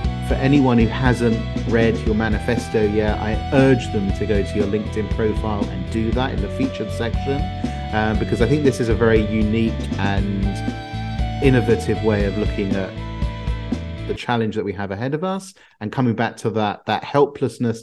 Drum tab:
CC |----------------|x---------------|----------------|----------------|
RD |x-x-x-x---------|----------------|----------------|----------------|
HH |----------------|--x-x-x-x-x-x-x-|x-x-x-x-x-x-x-x-|x-x-x-x-x-x-x-x-|
SD |----o---o-o-oooo|----o-------o---|----o-------o---|----o-------o---|
BD |o-o---o-o-------|o-o-----o-o-----|o-o-----o-o-----|o-o-----o-o-----|

CC |----------------|----------------|----------------|
RD |----------------|----------------|----------------|
HH |x-x-x-x-x-x-----|x-x-x-x-x-x-x-x-|x-x-x-x-x-x-x-x-|
SD |----o-------oooo|----o-------o---|----o-------o---|
BD |o-o---o-o-o-----|o-o-----o-o-----|o-o-----o-o-----|